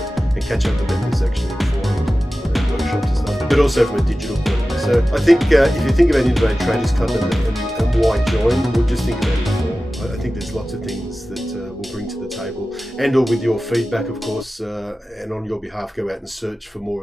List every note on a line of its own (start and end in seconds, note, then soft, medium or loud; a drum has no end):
0.00 0.62 C#4 medium
0.00 0.62 D#4 medium
0.00 0.63 G#4 medium
0.00 2.09 G#4 medium
0.00 0.63 D#5 medium
0.00 2.09 A#5 medium
0.06 closed hi-hat soft
0.06 tambourine soft
0.17 0.47 B1 medium
0.17 kick loud
0.17 closed hi-hat medium
0.17 tambourine medium
0.31 closed hi-hat soft
0.40 open hi-hat loud
0.40 tambourine medium
0.54 0.61 B1 medium
0.54 kick medium
0.54 closed hi-hat soft
0.65 0.83 C#4 medium
0.65 0.83 D#4 medium
0.65 0.84 G#4 medium
0.65 0.84 B4 medium
0.65 kick loud
0.65 snare loud
0.65 closed hi-hat medium
0.79 closed hi-hat soft
0.88 0.98 F#2 loud
0.88 1.07 C#4 medium
0.88 1.07 D#4 medium
0.88 1.08 G#4 medium
0.88 1.08 D#5 medium
0.88 open hi-hat medium
0.88 tambourine medium
1.02 1.09 B2 medium
1.02 closed hi-hat soft
1.02 tambourine soft
1.12 1.46 C#4 medium
1.12 1.47 D#4 medium
1.12 1.47 G#4 medium
1.12 1.47 B4 medium
1.12 kick loud
1.12 closed hi-hat medium
1.12 tambourine medium
1.26 closed hi-hat soft
1.36 1.45 B1 medium
1.36 open hi-hat loud
1.36 tambourine medium
1.49 1.58 B2 soft
1.49 1.82 C#4 medium
1.49 1.82 D#4 medium
1.49 1.82 G#4 medium
1.49 1.82 B4 medium
1.49 closed hi-hat soft
1.49 tambourine soft
1.60 1.69 B2 medium
1.60 kick loud
1.60 snare loud
1.60 closed hi-hat medium
1.74 closed hi-hat soft
1.84 1.93 G#2 medium
1.84 2.53 B3 medium
1.84 2.53 F#4 medium
1.84 2.53 G#4 medium
1.84 2.54 C#5 medium
1.84 open hi-hat medium
1.84 tambourine medium
1.97 2.04 D#2 medium
1.97 closed hi-hat soft
1.97 tambourine soft
2.08 2.38 G#1 loud
2.08 9.71 D#5 medium
2.08 9.71 D#6 medium
2.08 kick loud
2.08 closed hi-hat medium
2.08 tambourine soft
2.21 closed hi-hat soft
2.32 open hi-hat loud
2.32 tambourine medium
2.45 2.52 G#1 medium
2.45 kick medium
2.45 closed hi-hat soft
2.45 tambourine soft
2.55 2.74 B3 medium
2.55 2.74 F#4 medium
2.55 2.74 G#4 medium
2.55 2.74 A#4 loud
2.55 kick loud
2.55 snare loud
2.55 closed hi-hat medium
2.69 closed hi-hat soft
2.79 2.88 D#2 medium
2.79 2.98 B3 medium
2.79 2.98 F#4 medium
2.79 2.98 G#4 medium
2.79 2.98 C#5 medium
2.79 2.97 F#5 medium
2.79 open hi-hat medium
2.79 tambourine medium
2.92 2.99 G#2 loud
2.92 closed hi-hat soft
2.92 tambourine soft
3.03 3.14 D#2 soft
3.03 3.37 B3 medium
3.03 3.37 F#4 medium
3.03 3.37 G#4 medium
3.03 3.38 A#4 medium
3.03 kick loud
3.03 closed hi-hat medium
3.03 tambourine soft
3.16 3.23 D#2 loud
3.16 closed hi-hat soft
3.27 3.36 G#2 loud
3.27 3.45 D#5 medium
3.27 open hi-hat loud
3.27 tambourine medium
3.40 3.47 D#2 medium
3.40 3.72 B3 medium
3.40 3.72 F#4 medium
3.40 3.72 G#4 medium
3.40 3.73 A#4 medium
3.40 closed hi-hat soft
3.40 tambourine soft
3.50 kick loud
3.50 snare loud
3.50 closed hi-hat medium
3.64 closed hi-hat soft
3.73 4.43 B3 medium
3.73 4.43 F#4 medium
3.73 4.44 G#4 medium
3.73 4.44 C#5 loud
3.73 open hi-hat medium
3.73 tambourine medium
3.87 closed hi-hat soft
3.87 tambourine soft
3.98 4.28 G#1 loud
3.98 kick loud
3.98 closed hi-hat medium
3.98 tambourine soft
4.12 closed hi-hat soft
4.22 open hi-hat loud
4.22 tambourine loud
4.35 4.42 G#1 medium
4.35 closed hi-hat soft
4.35 tambourine soft
4.46 4.64 B3 medium
4.46 4.65 F#4 medium
4.46 4.65 G#4 medium
4.46 4.65 A#4 loud
4.46 kick loud
4.46 snare loud
4.46 closed hi-hat medium
4.59 4.68 D#5 medium
4.59 closed hi-hat soft
4.69 4.79 D#2 loud
4.69 4.88 B3 medium
4.69 4.88 F#4 medium
4.69 4.88 G#4 medium
4.69 5.37 C#5 loud
4.69 4.88 C#5 medium
4.69 open hi-hat medium
4.69 tambourine medium
4.83 4.90 G#2 loud
4.83 closed hi-hat soft
4.83 tambourine soft
4.93 5.27 B3 medium
4.93 5.27 F#4 medium
4.93 5.28 G#4 medium
4.93 5.28 A#4 medium
4.93 kick loud
4.93 closed hi-hat medium
4.93 tambourine medium
5.07 closed hi-hat soft
5.17 5.26 G#1 medium
5.17 open hi-hat medium
5.17 tambourine medium
5.30 5.39 G#2 soft
5.30 5.62 B3 medium
5.30 5.62 F#4 medium
5.30 5.63 G#4 medium
5.30 5.63 A#4 medium
5.30 closed hi-hat soft
5.30 tambourine soft
5.41 5.50 G#2 medium
5.41 kick loud
5.41 snare loud
5.41 closed hi-hat medium
5.41 tambourine medium
5.55 closed hi-hat soft
5.64 5.74 B1 loud
5.64 6.34 C#4 medium
5.64 6.34 D#4 medium
5.64 6.34 G#4 medium
5.64 6.34 D#5 medium
5.64 open hi-hat medium
5.64 tambourine medium
5.78 5.85 D#2 medium
5.78 closed hi-hat soft
5.78 tambourine soft
5.88 6.19 B1 loud
5.88 kick loud
5.88 closed hi-hat medium
5.88 tambourine medium
6.02 closed hi-hat soft
6.12 open hi-hat loud
6.12 tambourine medium
6.26 6.33 B1 medium
6.26 kick medium
6.26 closed hi-hat soft
6.26 tambourine soft
6.36 6.55 C#4 medium
6.36 6.55 D#4 medium
6.36 6.55 G#4 medium
6.36 6.55 B4 loud
6.36 kick loud
6.36 snare loud
6.36 closed hi-hat medium
6.36 tambourine soft
6.50 closed hi-hat soft
6.60 6.69 F#2 loud
6.60 6.79 C#4 medium
6.60 6.79 D#4 medium
6.60 6.79 G#4 medium
6.60 6.79 D#5 medium
6.60 6.78 F#5 medium
6.60 open hi-hat medium
6.60 tambourine medium
6.73 6.80 B2 loud
6.73 closed hi-hat soft
6.73 tambourine soft
6.84 6.95 F#2 soft
6.84 7.18 C#4 medium
6.84 7.18 D#4 medium
6.84 7.18 G#4 medium
6.84 7.18 B4 medium
6.84 kick loud
6.84 closed hi-hat loud
6.84 tambourine soft
6.97 7.04 F#2 loud
6.97 closed hi-hat soft
7.08 7.17 B2 loud
7.08 7.26 D#5 medium
7.08 open hi-hat loud
7.08 tambourine medium
7.21 7.28 F#2 medium
7.21 7.53 C#4 medium
7.21 7.53 D#4 medium
7.21 7.53 G#4 medium
7.21 7.53 B4 medium
7.21 closed hi-hat soft
7.21 tambourine soft
7.32 kick loud
7.32 snare loud
7.32 closed hi-hat medium
7.32 tambourine medium
7.45 closed hi-hat soft
7.55 8.24 C#4 medium
7.55 8.24 D#4 medium
7.55 8.25 G#4 medium
7.55 8.25 D#5 loud
7.55 open hi-hat medium
7.55 tambourine medium
7.69 closed hi-hat soft
7.69 tambourine soft
7.79 8.09 B1 loud
7.79 8.47 D#5 loud
7.79 kick loud
7.79 closed hi-hat medium
7.79 tambourine medium
7.93 snare soft
7.93 closed hi-hat soft
7.93 tambourine soft
8.03 open hi-hat loud
8.03 tambourine medium
8.17 8.23 B1 medium
8.17 closed hi-hat soft
8.17 tambourine soft
8.26 8.45 C#4 medium
8.26 8.45 D#4 medium
8.26 8.45 G#4 medium
8.26 8.46 B4 medium
8.26 kick loud
8.26 snare loud
8.26 closed hi-hat loud
8.26 tambourine medium
8.40 closed hi-hat soft
8.40 tambourine soft
8.49 8.60 F#2 loud
8.49 8.69 C#4 medium
8.49 8.69 D#4 medium
8.49 8.69 G#4 medium
8.49 8.69 D#5 loud
8.49 open hi-hat medium
8.49 tambourine medium
8.64 8.71 B2 loud
8.64 closed hi-hat soft
8.64 tambourine soft
8.74 9.08 C#4 medium
8.74 9.09 D#4 medium
8.74 9.09 G#4 medium
8.74 9.09 B4 medium
8.74 kick loud
8.74 closed hi-hat loud
8.74 tambourine soft
8.88 snare soft
8.88 closed hi-hat soft
8.98 9.07 B1 medium
8.98 open hi-hat medium
8.98 tambourine medium
9.11 9.20 B2 soft
9.11 9.43 C#4 medium
9.11 9.43 D#4 medium
9.11 9.43 G#4 medium
9.11 9.44 B4 medium
9.11 closed hi-hat soft
9.11 tambourine soft
9.21 9.31 B2 medium
9.21 kick loud
9.21 snare loud
9.21 closed hi-hat loud
9.21 tambourine medium
9.36 closed hi-hat soft
9.36 tambourine soft
9.45 9.55 G#2 loud
9.45 9.93 B3 medium
9.45 9.94 F#4 medium
9.45 9.94 G#4 medium
9.45 9.94 C#5 loud
9.45 open hi-hat medium
9.45 tambourine medium
9.59 9.66 D#2 medium
9.59 closed hi-hat soft
9.59 tambourine soft
9.69 14.43 G#4 medium
9.69 14.43 G#5 medium
9.69 tambourine soft
9.69 impact medium
9.94 open hi-hat medium
10.17 10.36 B3 medium
10.17 10.36 F#4 medium
10.17 10.36 G#4 medium
10.17 10.36 A#4 medium
10.40 10.59 B3 medium
10.40 10.59 F#4 medium
10.40 10.60 G#4 medium
10.40 10.60 C#5 medium
10.40 open hi-hat medium
10.64 10.99 B3 medium
10.64 10.99 F#4 medium
10.64 10.99 G#4 medium
10.64 10.99 A#4 medium
10.89 open hi-hat medium
11.02 11.34 B3 medium
11.02 11.34 F#4 medium
11.02 11.34 G#4 medium
11.02 11.34 A#4 medium
11.36 12.05 B3 medium
11.36 12.05 F#4 medium
11.36 12.06 G#4 medium
11.36 12.06 C#5 medium
11.36 open hi-hat medium
11.84 open hi-hat loud
12.07 12.26 B3 medium
12.07 12.26 F#4 medium
12.07 12.26 G#4 medium
12.07 12.26 A#4 medium
12.31 12.50 B3 medium
12.31 12.50 F#4 medium
12.31 12.50 G#4 medium
12.31 12.50 C#5 medium
12.31 open hi-hat medium
12.55 12.89 B3 medium
12.55 12.89 F#4 medium
12.55 12.90 G#4 medium
12.55 12.90 A#4 medium
12.79 open hi-hat loud
12.92 13.24 B3 medium
12.92 13.24 F#4 medium
12.92 13.24 G#4 medium
12.92 13.25 A#4 medium
13.03 tambourine soft
13.26 13.96 C#4 medium
13.26 13.96 D#4 medium
13.26 13.96 G#4 medium
13.26 13.96 D#5 medium
13.26 open hi-hat medium
13.50 tambourine soft
13.75 open hi-hat loud
13.98 14.17 C#4 medium
13.98 14.17 D#4 medium
13.98 14.17 G#4 medium
13.98 14.17 B4 loud
14.22 14.41 C#4 medium
14.22 14.41 D#4 medium
14.22 14.41 G#4 medium
14.22 14.41 D#5 loud
14.22 open hi-hat medium